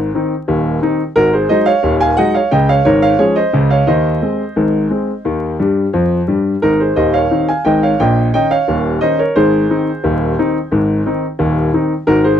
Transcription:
Already playing: G#4 C5
0.14 D#3 C4 D#4
0.48 D#1 D#2
0.82 D#3 C4 D#4
1.16 G#1 G#2 F#4 A#4
1.33 G#4 C5
1.49 F#3 G#3 D#4 C5 D#5
1.66 C#5 F5
1.83 D#1 D#2
2.00 F5 G#5
2.17 F#3 G#3 D#4 D#5 F#5
2.35 C#5 F5
2.51 C#2 C#3 D#5 G5
2.69 C#5 F5
2.85 G#1 G#2 A#4 C#5
3.02 C#5 F5
3.19 F3 G#3 C#4 G#4 C#5
3.36 C5 D#5
3.53 C#2 C#3
3.70 C#5 F5
3.87 D#2 D#3 C5 D#5
4.22 G#3 C4
4.56 G#1 G#2
4.90 G#3 C4
5.25 D#2 D#3
5.59 G2 G3
5.93 F2 F3
6.28 G2 G3
6.62 G#1 G#2 D#4 A#4
6.80 G#4 C5
6.96 D#1 D#2 C5 D#5
7.14 C#5 F5
7.31 D#3 C4 D#4
7.48 F5 G#5
7.65 G#1 G#2 D#5 G5
7.83 C#5 F5
8.00 A#1 A#2 D#5 G5
8.34 D#3 C#4 D#4 D#5 G5
8.51 C#5 F5
8.68 D#1 D#2
9.01 D#3 C#4 D#4 C5 D#5
9.19 A#4 C#5
9.36 G#1 G#2 G#4 C5
9.70 D#3 C4 D#4
10.04 D#1 D#2
10.38 D#3 C4 D#4
10.71 G#1 G#2
11.06 D#3 C4 D#4
11.39 D#1 D#2
11.73 D#3 C4 D#4
12.07 G#1 G#2 F#4 A#4
12.24 G#4 C5

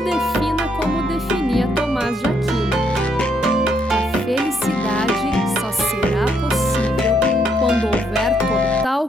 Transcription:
Already playing: D2 B4 C5
0.11 F4
0.33 G1 D3 A3 C4 F4, high bongo, low bongo, high timbale, low timbale
0.58 G4, high timbale, claves
0.82 C3 F3 G3 C4 F4, high bongo
1.07 high bongo
1.30 F3 G3 C4 F4 G4, high bongo, high timbale, low timbale, claves
1.53 A#1 F3 G3 C4 F4, high bongo
1.77 D5, muted steel-string acoustic guitar stroke, high bongo, high timbale, claves
2.01 A#1 G#4
2.24 C2 F3 G#3 D4 F4, high bongo, low bongo, high timbale, low timbale
2.48 E4 A#4, high bongo, high timbale
2.71 C3 E3 A3 C4 E4 A4 C5, high bongo, high timbale, long guiro, claves
2.95 G4 B4, high timbale
3.19 E3 A3 C4 E4 C5, high bongo, low timbale, short guiro
3.43 D2 E3 A3 C4 E4 C5 D5, high timbale, short guiro
3.66 C5, muted steel-string acoustic guitar stroke, high bongo, high timbale, long guiro, claves
3.90 F4 A4
4.14 G1 D3 A3 C4 F4, high bongo, low bongo, high timbale, low timbale, short guiro
4.37 G4, high timbale, short guiro, claves
4.61 C3 F3 G3 C4 F4, high bongo, long guiro
4.85 high bongo
5.08 F3 G3 C4 F4 G4 D5, high bongo, high timbale, low timbale, short guiro, claves
5.32 A#1 F3 G3 C4 F4 A#4, high bongo, short guiro
5.56 D5, muted steel-string acoustic guitar stroke, high bongo, high timbale, long guiro, claves
5.79 A#1 G#4 D5
6.02 C2 F3 G#3 D4 F4, high bongo, low bongo, high timbale, low timbale, short guiro
6.27 E4, high bongo, high timbale, short guiro
6.50 C3 E3 A3 C4 E4 C5, high bongo, high timbale, long guiro, claves
6.74 G4, high timbale
6.98 E3 A3 C4 E4 E5, high bongo, low timbale, short guiro
7.21 D2 E3 A3 C4 E4 C5, high timbale, short guiro
7.45 E5, muted steel-string acoustic guitar stroke, high bongo, high timbale, long guiro, claves
7.69 F4 C5
7.92 G1 D3 A3 C4 F4, high bongo, low bongo, high timbale, low timbale, short guiro
8.16 G4 E5, high timbale, short guiro, claves
8.39 C3 F3 G3 C4 F4, high bongo, long guiro
8.64 high bongo

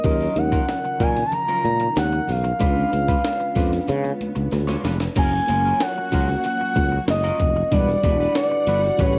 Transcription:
Already playing: D#5
0.04 D#2 C#3 D#3 F#3 C#4 D#4 F4 A#4, kick, closed hi-hat, muted conga
0.21 snare
0.35 D#2 F3 F#3 C#4 D#4 A#4 F#5, muted clean electric guitar stroke, closed hi-hat, high conga
0.52 F#3 C#4 F4 A#4, kick, closed hi-hat
0.68 muted clean electric guitar stroke, snare, closed hi-hat, muted conga
0.85 muted clean electric guitar stroke, closed hi-hat
1.00 A#2 F#3 C#4 F4 A#4 G#5, kick, closed hi-hat, low conga
1.17 muted clean electric guitar stroke, snare, closed hi-hat
1.26 A5
1.32 A#5, muted clean electric guitar stroke, closed hi-hat, muted conga, low conga
1.48 F#3 C#4 F4 A#4, closed hi-hat, muted conga
1.64 A#2, muted clean electric guitar stroke, closed hi-hat, high conga
1.80 muted clean electric guitar stroke, closed hi-hat
1.96 D#2 F#5, muted clean electric guitar stroke, snare, closed hi-hat, muted conga, high conga
2.12 muted clean electric guitar stroke, closed hi-hat
2.27 B1 F5, open hi-hat, low conga
2.44 muted clean electric guitar stroke, closed hi-hat
2.59 C#2 C#3 G#3 B3 C#4 D4 F4 B4, kick, closed hi-hat
2.77 muted conga
2.92 C#2 G#3 C#4 D4 F4 B4, muted clean electric guitar stroke, closed hi-hat, high conga
3.08 G#3 D4 F4 B4, kick, closed hi-hat
3.24 muted clean electric guitar stroke, snare, closed hi-hat, muted conga
3.40 muted clean electric guitar stroke, closed hi-hat
3.56 F2 G#3 D4 F4 B4, kick, open hi-hat, low conga
3.72 muted clean electric guitar stroke, snare, closed hi-hat
3.88 C#3, muted clean electric guitar stroke, closed hi-hat, muted conga, low conga
4.04 muted clean electric guitar stroke, closed hi-hat, muted conga
4.21 closed hi-hat, high conga
4.36 C#2, muted clean electric guitar stroke, closed hi-hat
4.52 D2, muted clean electric guitar stroke, snare, closed hi-hat, muted conga, high conga
4.68 G#3 D4 F4 C#5, snare, closed hi-hat, muted conga, high conga
4.84 F1 G#3 D4 F4 B4, snare, closed hi-hat, low conga
5.00 snare, closed hi-hat
5.16 F#1 F#3 A#3 C#4 F4 F#4 A#4 C#5 G#5, kick, closed hi-hat, crash
5.32 snare, muted conga
5.47 F#1 F#3 A#3 C#4 F4 F#4 A#4 C#5, closed hi-hat, high conga
5.65 F#3 C#4 F4 A#4
5.80 F#5, muted clean electric guitar stroke, snare, closed hi-hat
5.96 muted clean electric guitar stroke, muted conga
6.12 C#2 F#3 C#4 F4 A#4, kick, closed hi-hat, low conga
6.28 muted clean electric guitar stroke, snare
6.44 F#5, muted clean electric guitar stroke, closed hi-hat, muted conga
6.61 muted clean electric guitar stroke, muted conga
6.76 C#2, kick, closed hi-hat, high conga
6.92 muted clean electric guitar stroke
7.08 F#1 D#5, muted clean electric guitar stroke, snare, closed hi-hat, muted conga, high conga
7.24 F#3 C#4 F4 A#4, high conga
7.40 F1, muted clean electric guitar stroke, kick, closed hi-hat, low conga
7.56 muted clean electric guitar stroke
7.71 E1 D3 G3 D4 E4 F#4 B4 D5 F#5, kick, closed hi-hat, muted conga
7.88 snare, muted conga
8.03 E1 G3 D4 E4 F#4 B4, kick, closed hi-hat, high conga
8.20 G3 D4 F#4 B4
8.35 D5, muted clean electric guitar stroke, snare, closed hi-hat, muted conga
8.51 muted clean electric guitar stroke, muted conga
8.67 G1 G3 D4 F#4 B4, closed hi-hat, low conga
8.83 muted clean electric guitar stroke, snare
8.97 A1 C#3 G3 A3 B3 C#4 F#4 G4 B4 C#5, kick, closed hi-hat

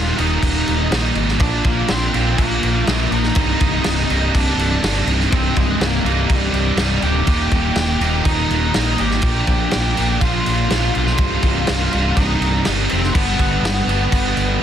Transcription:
Already playing: D#2 A#2 D#3 G3 A#3 D#4 F4 F5
0.17 D#1 D#2 A#2 D#3 G3 A#3 D#4 D#5, crash
0.42 D#1, kick, crash
0.68 D#1, crash
0.91 A#1 D#2 A#2 D#3 G3 A#3 D#4, snare, crash
1.15 G#1, crash
1.28 snare
1.39 A#1 A#2 F3 A#3 D4 F4 A#4 D5, kick, crash
1.64 A#1 A#3 A#4, kick, crash
1.88 A#1 C4 C5, snare, crash
2.14 A#1 A#2 F3 A#3 D4 F4 A#4, crash
2.38 A#1 A#3 A#4, kick, crash
2.63 A#1, crash
2.87 A#1 A#2 F3 A#3 D4 F4 G#4 A#4, snare, crash
3.11 A#1 D#4 D#5, crash
3.23 snare
3.35 C1 C2 G2 C3 G3 A#3 D#4, kick, crash
3.60 C1, kick, crash
3.84 C1, snare, crash
4.10 C1 C2 G2 C3 G3 A#3 D#4, crash
4.35 C1 D4 D5, kick, crash
4.57 C1, crash
4.83 G1 C2 G2 C3 G3 A#3 D#4, snare, crash
5.07 C1, crash
5.20 snare
5.31 C1 C2 G2 C3 G3 A#3 C4 D#4, kick, crash
5.35 C5
5.56 C1 G#3 G#4, kick, crash
5.81 C1 A#3, snare, crash
5.85 A#4
6.04 C1 C2 G2 C3 G3 A#3 D#4, crash
6.30 C1 G3, kick, crash
6.34 G4
6.52 C1, crash
6.76 C1 C2 G2 C3 G3 A#3 D#4, snare, crash
7.02 D1 G4 G5, crash
7.27 D#1 D#2 A#2 D#3 G3 A#3 D#4, kick, crash
7.51 D#1, kick, crash
7.75 D#1, snare, crash
8.00 D#1 D#2 A#2 D#3 G3 A#3 D#4, crash
8.25 D#1 D#4 D#5, kick, crash
8.50 D#1, crash
8.73 A#1 D#2 A#2 D#3 G3 A#3 D#4, snare, crash
8.98 G#1 G4 G5, crash
9.11 snare
9.22 A#1 A#2 F3 A#3 D4 F4 A#4, kick, crash
9.47 A#1, kick, crash
9.71 A#1, snare, crash
9.96 A#1 A#2 F3 A#3 D4 F4 A#4, crash
10.21 A#1 F4 F5, kick, crash
10.46 A#1, crash
10.70 A#1 A#2 F3 A#3 D4 F4 A#4, snare, crash
10.94 B1 F4 F5, crash
11.07 snare
11.18 C1 C2 G2 C3 G3 A#3 D#4, kick, crash
11.43 C1, kick, crash
11.67 C1, snare, crash
11.91 C1 C2 G2 C3 G3 A#3 D#4, crash
12.16 C1 D#4 D#5, kick, crash
12.41 C1, crash
12.65 G1 C2 G2 C3 G3 A#3 D#4, snare, crash
12.89 F1 C4 C5, crash
13.03 snare
13.14 G1 G2 D3 G3 B3 D4 G4 B4, kick, crash
13.39 G1, kick, crash
13.62 G1, snare, crash
13.86 G1 G2 D3 G3 B3 D4 G4, crash
14.12 G1, kick, crash
14.37 G1, crash

